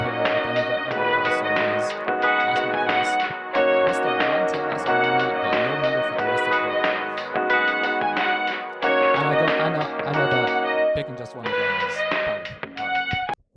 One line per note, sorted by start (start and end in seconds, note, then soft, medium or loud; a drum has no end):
0.00 0.21 F#1 loud
0.00 0.88 D#3 medium
0.00 0.86 F#3 medium
0.00 0.81 A#3 medium
0.00 0.88 A#3 medium
0.00 0.81 C#4 medium
0.00 0.88 C#4 medium
0.00 0.82 D#4 medium
0.00 0.82 F#4 loud
0.00 0.86 F#4 medium
0.10 0.87 D#5 medium
0.25 snare loud
0.25 closed hi-hat loud
0.56 closed hi-hat medium
0.56 tambourine medium
0.76 0.88 G1 medium
0.90 2.04 G#1 loud
0.90 3.52 D#3 medium
0.90 11.42 F#3 medium
0.90 3.52 G#3 medium
0.90 1.82 G#3 medium
0.90 3.52 B3 medium
0.90 1.83 B3 medium
0.90 1.83 D#4 medium
0.90 11.42 F#4 medium
0.90 1.83 F#4 loud
0.90 1.38 B4 loud
0.90 kick loud
0.90 closed hi-hat loud
1.24 1.39 F#4 medium
1.24 1.39 G#4 medium
1.24 1.39 B4 medium
1.24 closed hi-hat medium
1.24 tambourine soft
1.43 1.72 D#5 medium
1.56 snare loud
1.56 closed hi-hat medium
1.89 closed hi-hat medium
1.89 tambourine medium
2.06 2.58 F#1 medium
2.06 2.52 G#3 loud
2.06 2.52 B3 medium
2.06 2.52 D#4 medium
2.06 2.52 F#4 loud
2.06 kick loud
2.22 2.43 F#4 loud
2.22 2.43 G#4 loud
2.22 2.43 B4 loud
2.22 2.71 F#5 medium
2.22 closed hi-hat loud
2.40 closed hi-hat soft
2.55 3.16 G#3 medium
2.55 3.17 B3 medium
2.55 3.17 D#4 medium
2.55 3.17 F#4 loud
2.55 closed hi-hat medium
2.55 tambourine medium
2.74 2.85 G#1 loud
2.74 2.87 G#5 medium
2.74 kick loud
2.88 3.18 F#5 medium
2.88 snare loud
2.88 closed hi-hat loud
3.20 snare soft
3.20 closed hi-hat medium
3.20 tambourine medium
3.54 4.68 F#1 loud
3.54 8.78 D#3 medium
3.54 3.85 A#3 loud
3.54 6.16 A#3 medium
3.54 3.85 C#4 medium
3.54 6.16 C#4 medium
3.54 3.86 D#4 medium
3.54 3.86 F#4 loud
3.54 4.02 C#5 loud
3.54 closed hi-hat loud
3.87 4.79 A#3 medium
3.87 4.79 C#4 medium
3.87 4.79 D#4 medium
3.87 4.80 F#4 loud
3.87 kick medium
3.87 closed hi-hat medium
3.87 tambourine soft
4.05 4.35 D#5 medium
4.20 snare loud
4.20 closed hi-hat medium
4.53 kick medium
4.53 closed hi-hat medium
4.53 tambourine medium
4.72 5.49 F#1 loud
4.72 kick loud
4.86 6.09 A#3 loud
4.86 6.09 C#4 medium
4.86 6.09 D#4 medium
4.86 6.09 F#4 loud
4.86 5.34 F#5 medium
4.86 closed hi-hat loud
5.04 closed hi-hat medium
5.20 closed hi-hat medium
5.20 tambourine medium
5.37 6.14 D#5 medium
5.53 snare loud
5.53 closed hi-hat loud
5.84 closed hi-hat medium
5.84 tambourine medium
6.04 6.15 G1 medium
6.18 7.31 G#1 loud
6.18 7.10 G#3 medium
6.18 8.79 G#3 medium
6.18 8.79 B3 medium
6.18 7.10 B3 medium
6.18 7.10 D#4 medium
6.18 7.11 F#4 loud
6.18 6.66 B4 loud
6.18 kick loud
6.18 closed hi-hat loud
6.51 6.66 F#4 medium
6.51 6.66 G#4 medium
6.51 6.66 B4 loud
6.51 closed hi-hat medium
6.51 tambourine soft
6.69 6.98 D#5 medium
6.84 snare loud
6.84 closed hi-hat medium
7.17 closed hi-hat medium
7.17 tambourine medium
7.34 7.85 F#1 medium
7.34 7.79 G#3 loud
7.34 7.79 B3 medium
7.34 7.80 D#4 medium
7.34 7.80 F#4 loud
7.34 kick loud
7.50 7.71 F#4 loud
7.50 7.71 G#4 medium
7.50 7.71 B4 loud
7.50 7.98 F#5 medium
7.50 closed hi-hat loud
7.68 closed hi-hat soft
7.82 8.44 G#3 medium
7.82 8.44 B3 medium
7.82 8.44 D#4 medium
7.82 8.45 F#4 loud
7.82 closed hi-hat medium
7.82 tambourine medium
8.01 8.13 G#1 medium
8.01 8.15 G#5 medium
8.01 kick loud
8.17 8.46 F#5 medium
8.17 snare loud
8.17 closed hi-hat loud
8.47 snare soft
8.47 closed hi-hat medium
8.47 tambourine medium
8.82 9.95 F#1 loud
8.82 11.43 D#3 medium
8.82 9.13 A#3 loud
8.82 11.43 A#3 medium
8.82 11.43 C#4 medium
8.82 9.13 C#4 medium
8.82 9.13 D#4 medium
8.82 9.13 F#4 loud
8.82 9.30 C#5 loud
8.82 closed hi-hat loud
9.01 snare soft
9.14 10.06 A#3 medium
9.14 10.07 C#4 medium
9.14 10.07 D#4 medium
9.14 10.07 F#4 loud
9.14 kick medium
9.14 closed hi-hat medium
9.14 tambourine soft
9.32 9.62 D#5 medium
9.48 snare loud
9.48 closed hi-hat medium
9.81 kick medium
9.81 closed hi-hat medium
9.81 tambourine medium
9.99 10.76 F#1 loud
9.99 kick loud
10.14 10.80 A#3 medium
10.14 10.80 C#4 medium
10.14 10.80 D#4 medium
10.14 10.81 F#4 loud
10.14 10.62 F#5 medium
10.14 closed hi-hat loud
10.31 closed hi-hat soft
10.47 closed hi-hat medium
10.47 tambourine medium
10.65 10.79 D#5 medium
11.46 12.59 G#1 loud
11.46 11.93 B4 loud
11.46 kick loud
11.46 closed hi-hat medium
11.46 crash medium
11.80 closed hi-hat medium
11.98 12.27 D#5 medium
12.11 snare loud
12.11 closed hi-hat medium
12.45 closed hi-hat medium
12.63 13.13 F#1 medium
12.63 kick loud
12.77 13.26 F#5 medium
12.77 closed hi-hat medium
12.95 closed hi-hat soft
13.11 closed hi-hat medium
13.29 13.34 G#1 medium
13.29 13.34 G#5 medium
13.29 kick medium